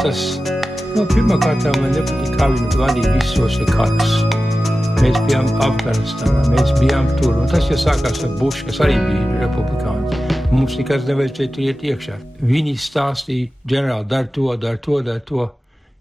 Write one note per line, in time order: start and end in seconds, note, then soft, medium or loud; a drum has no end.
0.00 0.85 F#2 loud
0.00 1.14 F#2 medium
0.00 1.09 C#3 medium
0.00 0.45 F#3 medium
0.00 1.09 A3 medium
0.00 1.17 A3 medium
0.00 1.23 C#4 medium
0.00 4.71 F#4 medium
0.00 2.02 C#5 medium
0.00 8.85 D#6 medium
0.31 cabasa soft
0.45 1.74 F#3 medium
0.45 cabasa soft
0.63 finger snap medium
0.63 cabasa soft
0.78 cabasa medium
0.96 cabasa soft
1.10 2.95 B1 loud
1.10 2.38 B2 medium
1.10 3.68 D#3 medium
1.10 kick loud
1.10 cabasa soft
1.28 cabasa soft
1.42 3.75 B3 medium
1.42 cabasa medium
1.42 low woodblock medium
1.60 4.71 B3 medium
1.60 cabasa soft
1.74 3.02 F#3 medium
1.74 finger snap medium
1.74 cabasa soft
1.93 cabasa soft
2.07 3.75 D#4 medium
2.07 cabasa medium
2.25 3.67 D#5 medium
2.25 cabasa soft
2.39 3.72 B2 medium
2.39 kick loud
2.39 cabasa soft
2.56 cabasa soft
2.71 kick medium
2.71 cabasa medium
2.88 cabasa soft
2.88 low woodblock medium
3.03 3.25 F#1 medium
3.03 3.72 F#3 medium
3.03 cabasa soft
3.21 finger snap medium
3.21 cabasa soft
3.35 3.57 B1 medium
3.35 cabasa medium
3.53 cabasa soft
3.67 6.01 A1 medium
3.67 4.95 A2 medium
3.67 8.83 E3 medium
3.67 kick loud
3.67 cabasa soft
3.86 cabasa soft
3.95 8.83 C#4 medium
3.99 6.33 C#4 medium
3.99 cabasa medium
3.99 low woodblock medium
4.18 cabasa soft
4.28 8.83 E5 medium
4.28 finger snap medium
4.28 cabasa soft
4.33 5.61 A3 medium
4.50 cabasa soft
4.64 6.33 E4 medium
4.64 cabasa medium
4.83 6.25 A4 medium
4.83 cabasa soft
4.97 6.30 A2 medium
4.97 kick loud
4.97 cabasa soft
5.15 cabasa soft
5.15 low woodblock medium
5.29 cabasa medium
5.47 cabasa soft
5.61 7.61 A3 medium
5.61 cabasa soft
5.79 finger snap medium
5.79 cabasa soft
5.94 cabasa medium
6.18 cabasa soft
6.25 8.19 C#2 medium
6.25 7.53 C#3 medium
6.25 kick loud
6.25 cabasa soft
6.43 cabasa soft
6.57 8.91 C#4 medium
6.57 cabasa medium
6.57 low woodblock medium
6.76 cabasa soft
6.89 7.59 E3 medium
6.89 finger snap medium
6.89 cabasa soft
7.08 cabasa soft
7.22 8.91 E4 medium
7.22 cabasa medium
7.42 8.83 G#4 medium
7.48 cabasa soft
7.54 8.88 C#3 medium
7.54 kick medium
7.54 cabasa soft
7.72 cabasa soft
7.87 kick medium
7.87 cabasa soft
7.92 cabasa soft
7.96 cabasa soft
7.98 cabasa soft
8.05 cabasa soft
8.08 cabasa medium
8.14 cabasa medium
8.19 8.75 G#1 medium
8.19 8.88 E3 medium
8.19 cabasa soft
8.37 cabasa soft
8.51 cabasa medium
8.69 cabasa soft
8.79 12.89 B2 medium
8.83 10.73 B1 medium
8.83 12.18 D#3 medium
8.83 12.92 F#3 medium
8.83 kick loud
8.88 12.94 B3 medium
8.88 12.95 D#4 medium
8.94 12.18 B3 medium
8.94 12.97 B4 medium
9.05 12.18 F#4 medium
9.14 12.18 D#5 medium
10.12 snare soft
10.30 snare medium
10.45 kick medium